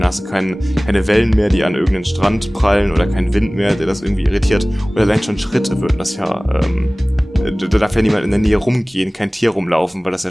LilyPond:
<<
  \new Staff \with { instrumentName = "FM electric piano" } { \time 4/4 \key c \dorian \tempo 4 = 82 <g c' d' ees' bes'>2 <g c' ees' f' bes'>2 | <g c' d' f' bes'>2 <g bes d' f' a'>4. <g c' d' ees' bes'>8~ | <g c' d' ees' bes'>2 <g c' ees' f' bes'>2 | }
  \new Staff \with { instrumentName = "Analog synth bass" } { \clef bass \time 4/4 \key c \dorian r8. c,8. c,16 r4 f,,8. c,16 ees,,16 | bes,,8. bes,,8. g,,4~ g,,16 bes,,16 r16 f,,16 r16 c,16 | r8. c,8. c,16 r16 f,,16 r8 f,,16 r16 c,16 f,,16 r16 | }
  \new DrumStaff \with { instrumentName = "Drums" } \drummode { \time 4/4 <hh bd>8 hh8 <hh sn>8 hh16 bd16 <hh bd>8 <hh bd>8 <hh sn>8 <hh bd>8 | <hh bd>8 hh8 <hh sn>8 hh16 bd16 <hh bd>8 hh8 <hh sn>8 hh8 | <hh bd>8 hh8 <hh sn>8 hh16 bd16 <hh bd>8 <hh bd>8 <hh sn>8 <hh bd>8 | }
>>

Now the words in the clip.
Da hast du kein, keine Wellen mehr, die an irgendeinen Strand prallen oder kein Wind mehr, der das irgendwie irritiert. Oder allein schon Schritte würden das ja, ähm, da da darf ja niemand in der Nähe rumgehen, kein Tier rumlaufen, weil das ja